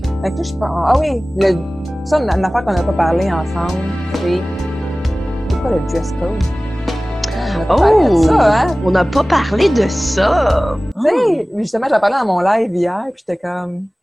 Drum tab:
HH |xxxxxx|xxxxxx|xxxxxx|xxxxxx|
SD |---r--|---o--|---o--|---o--|
BD |o-o--o|o----o|o-o--o|o----o|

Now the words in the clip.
fait que là, je pense. Ah oui, le, ça, une, une affaire qu'on n'a pas parlé ensemble, c'est. C'est quoi le dress code? Ah, on n'a pas parlé de Oh! ça, hein? On n'a pas parlé de ça! Tu sais, justement, j'en parlais dans mon live hier, puis j'étais comme.